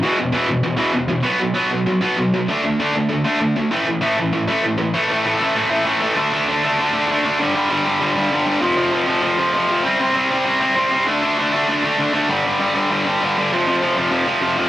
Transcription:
\new Staff \with { instrumentName = "Distorted electric guitar" } { \clef bass \time 4/4 \key a \mixolydian \tempo 4 = 196 <e, b, e>8 <e, b,>8 <e, b, e>8 <e, b,>8 <e, b,>8 <e, b, e>8 <e, b,>8 <e, b,>8 | <b, fis b>8 <b, fis>8 <b, fis b>8 <b, fis>8 <b, fis>8 <b, fis b>8 <b, fis>8 <b, fis>8 | <d a d'>8 <d a>8 <d a d'>8 <d a>8 <d a>8 <d a d'>8 <d a>8 <d a>8 | <a, e a>8 <a, e>8 <a, e a>8 <a, e>8 <a, e>8 <a, e a>8 <a, e>8 <a, e>8 |
<a, e a>8 <a, e a>8 <a, e a>8 <a, e a>8 <a, e a>8 <a, e a>8 <a, e a>8 <a, e a>8 | <d a d'>8 <d a d'>8 <d a d'>8 <d a d'>8 <d a d'>8 <d a d'>8 <d a d'>8 <d a d'>8 | <g, d g>8 <g, d g>8 <g, d g>8 <g, d g>8 <g, d g>8 <g, d g>8 <g, d g>8 <g, d g>8 | <f, c f>8 <f, c f>8 <f, c f>8 <f, c f>8 <f, c f>8 <f, c f>8 <f, c f>8 <f, c f>8 |
<c g c'>8 <c g c'>8 <c g c'>8 <c g c'>8 <c g c'>8 <c g c'>8 <c g c'>8 <c g c'>8 | <d a d'>8 <d a d'>8 <d a d'>8 <d a d'>8 <d a d'>8 <d a d'>8 <d a d'>8 <d a d'>8 | <g, d g>8 <g, d g>8 <g, d g>8 <g, d g>8 <g, d g>8 <g, d g>8 <g, d g>8 <g, d g>8 | <f, c f>8 <f, c f>8 <f, c f>8 <f, c f>8 <f, c f>8 <f, c f>8 <f, c f>8 <f, c f>8 | }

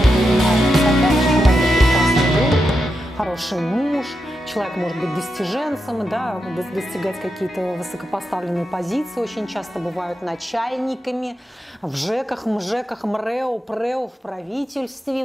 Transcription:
<<
  \new Staff \with { instrumentName = "Five-string banjo" } { \time 4/4 \key e \major \tempo 4 = 84 r4 dis'4 fis'4 fis'8 a'8 | r1 | r1 | r1 |
r1 | }
  \new Staff \with { instrumentName = "Cello" } { \time 4/4 \key e \major a8. cis'8. dis'8 e'4. r8 | r4 b8 e'8 dis'8. e'16 fis'8. r16 | r4 b8 e'8 dis'8 dis'4 r8 | r4 cis'8 fis'8 dis'8. e'16 fis'8. r16 |
r4 b8 e'8 dis'4. r8 | }
  \new Staff \with { instrumentName = "Clean electric guitar" } { \time 4/4 \key e \major r1 | e,8 e8 b8 fis'4 fis'8 b8 e'8 | gis,8 fis8 b8 gis'8 dis'8 gis'8 b8 dis'8 | fis8 fis8 a4 cis'8 e'8 a8 cis'8 |
b,8 fis8 b8 fis'8 dis'8 fis'8 b8 dis'8 | }
  \new Staff \with { instrumentName = "Overdriven electric guitar" } { \time 4/4 \key e \major <b, fis b dis'>8 <b, fis b dis'>16 <fis b dis'>16 <b, fis b dis'>4~ <b, fis b dis'>16 <fis b dis'>16 <b, fis b dis'>8 <b, fis b dis'>8 <b, fis b dis'>16 <fis b dis'>16 | r1 | r1 | r1 |
r1 | }
  \new Staff \with { instrumentName = "Picked electric bass" } { \clef bass \time 4/4 \key e \major b,,8 b,,8 b,,8 b,,8 b,,8 b,,8 b,,8 dis,8 | r1 | r1 | r1 |
r1 | }
  \new DrumStaff \with { instrumentName = "Drums" } \drummode { \time 4/4 <hho bd>8 hho8 <hho sn>8 hho16 sn16 <hho bd>8 <hho bd>8 sn16 tommh16 toml16 tomfh16 | r4 r4 r4 r4 | r4 r4 r4 r4 | r4 r4 r4 r4 |
r4 r4 r4 r4 | }
>>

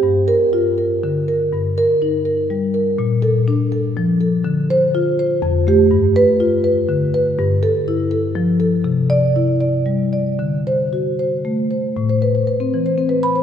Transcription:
\new Staff \with { instrumentName = "Marimba" } { \time 3/4 \key g \minor \tempo 4 = 121 << { r8 bes'4 r4. | r8 bes'4 r4. | r8 a'4 r4. | r8 c''4 r4 g'8 |
\key a \minor r8 b'4 r4. | r8 a'4 r4. | r8 d''4 r4. | r8 c''4 r4. |
r2 r8 b''8 | } \\ { g,4 f'8 bes'8 d8 bes'8 | g,4 ees'8 bes'8 g8 bes'8 | bes,4 d'8 a'8 f8 a'8 | d4 f'8 c''8 f,8 a8 |
g,4 f'8 b'8 d8 b'8 | g,4 e'8 a'8 f8 a'8 | c4 e'8 d''8 g8 d''8 | d4 fis'8 c''8 a8 c''8 |
a,16 c''16 b'16 c''16 b'16 c'16 e16 c''16 c'16 b'8 c''16 | } >> }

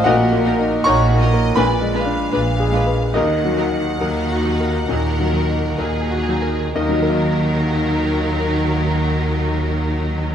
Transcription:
<<
  \new Staff \with { instrumentName = "Violin section" } { \time 4/4 \key ees \minor \tempo 4 = 68 bes'4 ges'8 ees''8 d''8 f''4. | ges''2.~ ges''8 r8 | ees'1 | }
  \new Staff \with { instrumentName = "Violin section" } { \time 4/4 \key ees \minor bes'8 bes'8 bes'8 bes'8 ces''8 ces''8 ces''8 ces''8 | bes'8 bes'8 ees'4 bes'4 aes'4 | bes'1 | }
  \new Staff \with { instrumentName = "Grand piano" } { \time 4/4 \key ees \minor << { <ges' ees'' ges''>4 <des'' bes'' des'''>4 <ces'' aes'' ces'''>2 | <ees' bes' ees''>2.~ <ees' bes' ees''>8 r8 | <ees, ees ges ees' bes' ees''>1 | } \\ { \tuplet 3/2 { bes,8 bes8 ees'8 bes'8 ees'8 bes'8 bes,8 aes8 d'8 ces''8 aes'8 ces''8 } | \tuplet 3/2 { ees,8 ges8 ees'8 bes'8 ges'8 bes'8 bes,8 ges8 ees'8 bes'8 ges'8 bes'8 } | r1 | } >> }
  \new Staff \with { instrumentName = "Viola section" } { \time 4/4 \key ees \minor <bes ees'>8 <bes ees'>8 <bes ees'>8 <bes ees'>8 <aes d'>8 <aes d'>8 <aes d'>8 <aes d'>8 | <ges ees'>8 <ges ees'>8 <ges ees'>8 <ges ees'>8 <ges ees'>8 <ges ees'>8 <ges ees'>8 <ges ees'>8 | ges1 | }
  \new Staff \with { instrumentName = "Cello section" } { \clef bass \time 4/4 \key ees \minor bes,4 bes,4 bes,4 bes,4 | ees4 ees4 ees4 ees4 | ees1 | }
  \new Staff \with { instrumentName = "Double bass section" } { \clef bass \time 4/4 \key ees \minor bes,,4 bes,,4 bes,,4 bes,,4 | ees,4 ees,4 ees,4 ees,4 | ees,1 | }
>>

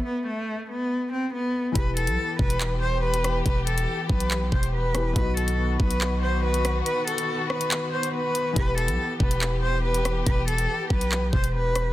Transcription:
<<
  \new Staff \with { instrumentName = "Cello" } { \time 4/4 \key e \minor \tempo 4 = 141 b8 a4 b4 c'8 b4 | b'8 a'4 b'4 c''8 b'4 | b'8 a'4 b'4 c''8 b'4 | b'8 a'4 b'4 c''8 b'4 |
b'8 a'4 b'4 c''8 b'4 | b'8 a'4 b'4 c''8 b'4 | b'8 a'4 b'4 c''8 b'4 | }
  \new Staff \with { instrumentName = "Felt piano" } { \time 4/4 \key e \minor <a a' e''>1 | <e e' g' b'>1~ | <e e' g' b'>2.~ <e e' g' b'>8 <e e' g' b'>8 | <b, b dis' fis'>1~ |
<b, b dis' fis'>1 | <e e' g' b'>1~ | <e e' g' b'>1 | }
  \new Staff \with { instrumentName = "String section" } { \time 4/4 \key e \minor << { r1 | <e g'>1~ | <e g'>1 | <dis fis'>1~ |
<dis fis'>1 | <e g'>1~ | <e g'>1 | } \\ { r1 | b1~ | b1~ | b1~ |
b1~ | b1~ | b1 | } >> }
  \new Staff \with { instrumentName = "808-style bass" } { \clef bass \time 4/4 \key e \minor r1 | e,,8. b,,16 r8 e,,2~ e,,8 | e,,4 r8 b,,4 e,,4. | b,,4. b,,2~ b,,8 |
r1 | e,,8. b,,16 r8 e,,2~ e,,8 | e,,4 r8 b,,4 e,,4. | }
  \new DrumStaff \with { instrumentName = "Drums" } \drummode { \time 4/4 r4 r4 r4 r4 | <hh bd>8 hh16 hh16 r8 bd16 hh16 hc4 r16 hh16 <hh ss>8 | <hh bd>8 hh16 hh16 r8 bd16 hh16 hc8 bd16 hh16 r8 <hh ss>8 | <hh bd>8 hh16 hh16 r8 bd16 hh16 hc4 r16 hh16 <hh ss>8 |
hh8 hh16 hh16 r8 ss16 hh16 hc8. hh16 r8 hh8 | <hh bd>8 hh16 hh16 r8 bd16 hh16 hc4 r16 hh16 <hh ss>8 | <hh bd>8 hh16 hh16 r8 bd16 hh16 hc8 bd16 hh16 r8 <hh ss>8 | }
>>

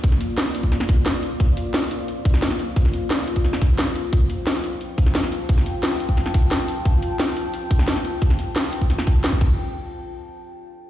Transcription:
<<
  \new Staff \with { instrumentName = "Ambient pad" } { \time 4/4 \key f \major \tempo 4 = 176 <bes f' c'' d''>1~ | <bes f' c'' d''>1~ | <bes f' c'' d''>1 | <f' g'' a''>1~ |
<f' g'' a''>1~ | <f' g'' a''>1~ | <f' g'' a''>2.~ <f' g'' a''>8 r8 | r1 | }
  \new DrumStaff \with { instrumentName = "Drums" } \drummode { \time 4/4 <hh bd>16 sn16 hh8 <hh sn>16 sn16 hh16 bd16 <hh sn>16 sn16 <hh bd>8 <hh sn>8 hh8 | <hh bd>8 hh8 <hh sn>16 sn16 hh8 hh8 <hh bd>16 sn16 <hh sn>16 sn16 hh8 | <hh bd>16 sn16 hh8 <hh sn>16 sn16 hh16 bd16 <hh sn>16 sn16 <hh bd>8 <hh sn>8 hh8 | <hh bd>8 hh8 <hh sn>16 sn16 hh8 hh8 <hh bd>16 sn16 <hh sn>16 sn16 hh8 |
<hh bd>16 sn16 hh8 <hh sn>16 sn16 hh16 bd16 <hh sn>16 sn16 <hh bd>8 <hh sn>8 hh8 | <hh bd>8 hh8 <hh sn>16 sn16 hh8 hh8 <hh bd>16 sn16 <hh sn>16 sn16 hh8 | <hh bd>16 sn16 hh8 <hh sn>16 sn16 hh16 bd16 <hh sn>16 sn16 <hh bd>8 <hh sn>16 bd16 <cymc bd>8 | r4 r4 r4 r4 | }
>>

